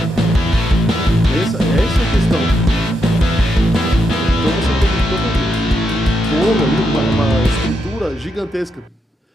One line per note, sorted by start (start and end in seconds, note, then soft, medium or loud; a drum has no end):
0.16 0.33 A1 medium
0.16 0.32 A2 medium
0.16 0.33 E3 medium
0.16 snare loud
0.16 open hi-hat loud
0.35 0.52 E2 loud
0.35 0.53 E3 loud
0.35 0.54 B3 loud
0.35 0.54 E4 loud
0.35 kick loud
0.35 open hi-hat medium
0.53 0.70 A1 loud
0.53 0.71 A2 medium
0.53 0.71 E3 loud
0.53 0.71 A3 loud
0.53 kick loud
0.53 open hi-hat medium
0.71 0.88 A1 medium
0.71 0.86 A2 medium
0.71 0.86 E3 medium
0.71 kick loud
0.71 open hi-hat medium
0.88 1.05 E2 loud
0.88 1.06 E3 medium
0.88 1.07 B3 medium
0.88 1.07 E4 loud
0.88 snare loud
0.88 open hi-hat loud
1.06 1.23 A1 medium
1.06 1.22 A2 medium
1.06 1.22 E3 medium
1.06 kick medium
1.06 open hi-hat medium
1.24 1.41 A1 loud
1.24 1.42 A2 loud
1.24 1.42 E3 loud
1.24 1.43 A3 loud
1.24 kick loud
1.24 open hi-hat medium
1.42 open hi-hat medium
1.59 1.77 A1 medium
1.59 1.75 A2 medium
1.59 1.75 E3 medium
1.59 snare loud
1.59 open hi-hat medium
1.78 1.95 E2 loud
1.78 1.96 E3 loud
1.78 1.96 B3 loud
1.78 1.96 E4 loud
1.78 kick loud
1.78 open hi-hat medium
1.96 2.13 A1 loud
1.96 2.14 A2 loud
1.96 2.14 E3 loud
1.96 2.15 A3 loud
1.96 kick loud
1.96 crash loud
2.14 2.31 A1 medium
2.14 2.29 A2 medium
2.14 2.29 E3 medium
2.14 kick loud
2.14 open hi-hat medium
2.23 snare soft
2.31 2.48 E2 loud
2.31 2.50 E3 loud
2.31 2.50 B3 loud
2.31 2.50 E4 loud
2.31 snare loud
2.31 open hi-hat medium
2.49 2.66 A1 medium
2.49 2.65 A2 medium
2.49 2.65 E3 medium
2.49 kick medium
2.49 open hi-hat medium
2.67 2.84 A1 loud
2.67 2.86 A2 medium
2.67 2.86 E3 loud
2.67 kick loud
2.67 open hi-hat medium
2.71 2.87 A3 loud
2.85 open hi-hat medium
3.02 3.19 A1 medium
3.02 3.17 A2 medium
3.02 3.18 E3 medium
3.02 snare loud
3.02 open hi-hat loud
3.21 3.38 E2 loud
3.21 3.38 E3 loud
3.21 3.39 B3 loud
3.21 3.39 E4 loud
3.21 kick loud
3.21 open hi-hat medium
3.38 3.55 A1 loud
3.38 3.56 A2 medium
3.38 3.57 E3 loud
3.38 3.57 A3 loud
3.38 kick loud
3.38 open hi-hat medium
3.56 3.72 A1 medium
3.56 3.72 A2 medium
3.56 3.72 E3 medium
3.56 kick loud
3.56 open hi-hat medium
3.73 3.90 E2 medium
3.73 3.92 E3 medium
3.73 3.92 B3 loud
3.73 3.93 E4 loud
3.73 snare loud
3.73 open hi-hat loud
3.92 4.09 A1 medium
3.92 4.07 A2 medium
3.92 4.07 E3 medium
3.92 kick medium
3.92 open hi-hat medium
4.09 4.43 E2 loud
4.09 4.44 E3 medium
4.09 4.45 B3 loud
4.09 4.45 E4 loud
4.09 snare medium
4.29 kick medium
4.45 4.62 A1 medium
4.45 4.63 A2 medium
4.45 4.63 E3 loud
4.45 4.63 A3 loud
4.45 snare loud
4.62 4.80 C2 loud
4.62 4.81 C3 loud
4.62 4.81 G3 loud
4.62 4.82 C4 loud
4.62 floor tom loud
4.81 7.37 A1 loud
4.81 7.44 A2 medium
4.81 7.47 E3 loud
4.81 kick loud
4.81 crash medium
4.87 7.49 A3 loud
4.99 kick medium
4.99 crash soft
5.17 crash soft
5.35 kick medium
5.35 crash soft
5.53 crash medium
5.71 kick medium
5.71 crash medium
5.89 crash medium
6.06 kick medium
6.06 crash medium
6.24 crash medium
6.42 snare loud
6.59 high tom loud
6.78 high tom loud
6.95 mid tom loud
7.12 mid tom loud
7.31 floor tom loud
7.45 7.61 A1 loud
7.45 7.61 A2 medium
7.45 7.63 E3 loud
7.45 kick loud
7.45 snare loud
7.45 crash loud
7.49 7.63 A3 loud